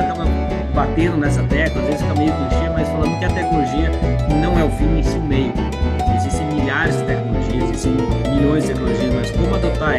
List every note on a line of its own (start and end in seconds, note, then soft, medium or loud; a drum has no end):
0.00 0.23 E2 medium
0.00 0.09 G#3 medium
0.00 0.10 C#4 medium
0.00 0.09 E4 medium
0.00 0.10 A4 loud
0.00 0.14 F#5 medium
0.15 0.26 E5 medium
0.24 0.47 D2 medium
0.24 0.42 D3 medium
0.24 0.42 F#3 medium
0.24 0.42 A3 medium
0.24 0.43 C#4 medium
0.24 0.43 F#4 medium
0.24 0.43 A4 medium
0.24 0.97 D5 medium
0.48 0.73 C#2 medium
0.48 0.60 D3 medium
0.48 0.60 F#3 medium
0.48 0.60 A3 medium
0.48 0.60 C#4 medium
0.48 0.60 F#4 medium
0.48 0.60 A4 medium
0.74 0.98 F#1 medium
0.74 0.92 D3 medium
0.74 0.93 F#3 medium
0.74 0.93 A3 medium
0.74 0.93 C#4 medium
0.74 0.93 F#4 medium
0.74 0.93 A4 medium
0.99 1.24 A1 medium
0.99 1.10 D3 medium
0.99 1.10 F#3 medium
0.99 1.10 A3 medium
0.99 1.10 C#4 medium
0.99 1.10 F#4 medium
0.99 1.10 A4 loud
1.25 1.50 B1 medium
1.25 1.43 B2 medium
1.25 1.43 F#3 medium
1.25 1.43 B3 medium
1.25 1.43 D4 medium
1.25 1.44 F#4 medium
1.25 1.43 C#5 medium
1.49 1.75 C#2 medium
1.49 1.60 B2 medium
1.49 1.60 F#3 medium
1.49 1.60 B3 medium
1.49 1.61 D4 medium
1.49 1.61 F#4 medium
1.49 1.61 C#5 medium
1.66 1.89 D5 medium
1.75 1.99 D2 medium
1.75 1.94 B2 medium
1.75 1.94 F#3 medium
1.75 1.94 B3 medium
1.75 1.94 D4 medium
1.75 1.94 F#4 medium
1.75 1.94 C#5 medium
1.92 2.16 G#5 loud
2.00 2.25 F#2 medium
2.00 2.11 B2 medium
2.00 2.11 F#3 medium
2.00 2.11 B3 medium
2.00 2.11 D4 medium
2.00 2.12 F#4 medium
2.00 2.12 C#5 medium
2.16 2.21 F#5 medium
2.26 2.50 E2 medium
2.26 2.45 E3 medium
2.26 2.45 B3 medium
2.26 2.45 D4 medium
2.26 2.45 G#4 medium
2.26 2.44 B4 medium
2.26 2.99 E5 medium
2.51 2.76 D2 medium
2.51 2.62 E3 medium
2.51 2.62 B3 medium
2.51 2.62 D4 medium
2.51 2.62 G#4 medium
2.51 2.63 B4 loud
2.77 3.00 E2 medium
2.77 2.96 E3 medium
2.77 2.96 B3 medium
2.77 2.96 D4 medium
2.77 2.96 G#4 medium
2.77 2.96 B4 medium
3.00 3.26 G#2 medium
3.00 3.12 E3 medium
3.00 3.13 B3 medium
3.00 3.13 D4 medium
3.00 3.13 G#4 medium
3.00 3.13 B4 medium
3.05 3.28 G#5 medium
3.26 3.51 E2 medium
3.26 3.46 E3 medium
3.26 3.45 G#3 medium
3.26 3.46 B3 medium
3.26 3.46 E4 medium
3.26 3.47 G#4 medium
3.26 3.42 G#5 medium
3.42 3.67 F#5 loud
3.52 3.76 D2 medium
3.52 3.63 E3 medium
3.52 3.62 G#3 medium
3.52 3.63 B3 medium
3.52 3.64 E4 medium
3.52 3.64 G#4 medium
3.67 3.91 E5 medium
3.76 4.01 C#2 medium
3.76 3.96 E3 medium
3.76 3.96 G#3 medium
3.76 3.96 B3 medium
3.76 3.97 E4 medium
3.76 3.96 G#4 medium
3.93 4.19 D5 medium
4.02 4.27 B1 medium
4.02 4.13 E3 medium
4.02 4.13 G#3 medium
4.02 4.14 B3 medium
4.02 4.14 E4 medium
4.02 4.14 G#4 medium
4.19 4.24 E5 medium
4.27 4.52 A1 medium
4.27 4.48 C#3 medium
4.27 4.48 E3 medium
4.27 4.47 G3 medium
4.27 4.48 A3 medium
4.27 4.48 C#4 medium
4.27 4.48 E4 medium
4.27 4.48 G4 medium
4.27 4.48 A4 medium
4.27 4.66 G5 medium
4.53 4.78 F#1 medium
4.53 4.65 C#3 medium
4.53 4.65 E3 medium
4.53 4.64 G3 medium
4.53 4.65 A3 medium
4.53 4.65 C#4 medium
4.53 4.65 E4 medium
4.53 4.66 G4 loud
4.53 4.65 A4 medium
4.79 5.03 G1 medium
4.79 4.98 C#3 medium
4.79 4.98 E3 medium
4.79 4.98 G3 medium
4.79 4.99 A3 medium
4.79 4.98 C#4 medium
4.79 4.98 E4 medium
4.79 4.99 G4 medium
4.79 4.98 A4 medium
5.04 5.29 A1 medium
5.04 5.15 C#3 medium
5.04 5.15 E3 medium
5.04 5.15 G3 medium
5.04 5.15 A3 medium
5.04 5.16 C#4 medium
5.04 5.16 E4 medium
5.04 5.15 G4 medium
5.04 5.16 A4 medium
5.30 5.43 B1 medium
5.30 5.49 B2 medium
5.30 5.50 D#3 medium
5.30 5.49 F#3 medium
5.30 5.50 A3 medium
5.30 5.50 B3 medium
5.30 5.49 D#4 medium
5.30 5.50 F#4 medium
5.30 5.50 A4 medium
5.44 muted upright bass stroke soft
5.55 5.80 C#2 medium
5.55 5.67 B2 medium
5.55 5.66 D#3 medium
5.55 5.67 F#3 medium
5.55 5.67 A3 medium
5.55 5.66 B3 medium
5.55 5.67 D#4 medium
5.55 5.67 F#4 loud
5.55 5.67 A4 medium
5.72 5.95 B4 loud
5.81 6.06 D#2 medium
5.81 6.01 B2 medium
5.81 6.00 D#3 medium
5.81 6.01 F#3 medium
5.81 6.01 A3 medium
5.81 6.00 B3 medium
5.81 6.00 A4 medium
5.85 6.01 D#4 medium
5.85 6.01 F#4 medium
5.99 6.21 F#5 loud
6.06 6.31 F#2 medium
6.06 6.18 B2 medium
6.06 6.16 D#3 medium
6.06 6.18 F#3 medium
6.06 6.18 A3 medium
6.06 6.17 B3 loud
6.06 6.18 D#4 medium
6.06 6.17 A4 loud
6.10 6.18 F#4 medium
6.24 6.49 E5 loud
6.32 6.57 E2 medium
6.32 6.50 E3 medium
6.32 6.51 B3 medium
6.32 6.51 D4 medium
6.32 6.51 G#4 medium
6.32 6.51 B4 medium
6.51 6.63 B4 medium
6.57 6.82 G#2 medium
6.57 6.67 E3 medium
6.57 6.67 B3 medium
6.57 6.68 D4 medium
6.57 6.68 G#4 medium
6.57 6.69 B4 medium
6.63 6.86 G#4 medium
6.83 7.07 C3 medium
6.83 7.01 C3 medium
6.83 7.01 G3 medium
6.83 7.01 A#3 medium
6.83 7.02 E4 medium
6.83 7.02 G4 medium
6.83 7.21 E5 medium
7.07 7.31 A#2 medium
7.07 7.18 C3 medium
7.07 7.18 G3 medium
7.07 7.18 A#3 medium
7.07 7.18 E4 medium
7.07 7.18 G4 medium
7.32 7.73 F1 medium
7.32 7.51 F3 medium
7.32 7.52 C4 medium
7.32 7.52 E4 medium
7.32 7.52 A4 medium
7.50 7.60 E4 medium
7.59 7.69 F3 medium
7.59 7.69 C4 medium
7.59 7.70 E4 medium
7.59 7.73 F4 medium
7.59 7.70 A4 medium
7.73 7.83 G#4 medium
7.84 8.06 A1 medium
7.84 8.02 F3 medium
7.84 8.03 C4 medium
7.84 8.03 E4 medium
7.84 7.98 A4 medium
7.84 8.03 A4 medium
7.98 8.10 A#4 medium
8.08 8.30 A#1 medium
8.08 8.19 F3 medium
8.08 8.20 C4 medium
8.08 8.20 E4 medium
8.08 8.20 A4 medium
8.08 8.24 D5 medium
8.25 8.38 E5 loud
8.35 8.75 C2 medium
8.35 8.53 C3 medium
8.35 8.53 G3 medium
8.35 8.54 A#3 medium
8.35 8.54 D#4 medium
8.35 8.54 G4 medium
8.35 8.62 D#5 medium
8.61 8.71 C3 medium
8.61 8.71 G3 medium
8.61 8.71 A#3 medium
8.61 8.71 D#4 medium
8.61 8.71 G4 medium
8.61 8.75 C5 medium
8.75 8.87 A4 medium
8.85 9.07 G1 medium
8.85 9.04 C3 medium
8.85 9.04 G3 medium
8.85 9.04 A#3 medium
8.85 9.04 D#4 medium
8.85 9.05 G4 medium
8.85 9.00 A#4 medium
9.00 9.10 D5 loud
9.11 9.32 A1 medium
9.11 9.21 C3 medium
9.11 9.21 G3 medium
9.11 9.22 A#3 medium
9.11 9.22 D#4 medium
9.11 9.22 G4 medium
9.11 9.23 C5 medium
9.24 9.33 D#5 loud
9.34 9.77 A#1 medium
9.34 9.55 D3 medium
9.34 9.54 F3 medium
9.34 9.55 D4 medium
9.34 9.43 D5 medium
9.38 9.55 A#3 medium
9.38 9.55 A4 medium
9.44 9.53 E5 medium
9.53 9.62 D5 medium
9.61 9.72 D3 medium
9.61 9.72 F3 medium
9.61 9.72 A#3 medium
9.61 9.72 D4 medium
9.61 9.73 A4 medium
9.61 9.75 C5 medium
9.75 9.87 A4 medium
9.86 9.97 F2 medium
9.86 9.97 D3 medium
9.86 9.97 F3 medium
9.86 9.97 A#3 medium
9.86 9.97 D4 medium
9.86 9.97 G4 medium
9.86 9.97 A4 medium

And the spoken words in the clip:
acaba batendo nessa tecla, às vezes fica meio clichê, mas falando que a tecnologia não é o fim, e sim o meio. Existem milhares de tecnologias, existem milhões de tecnologias, mas como adotar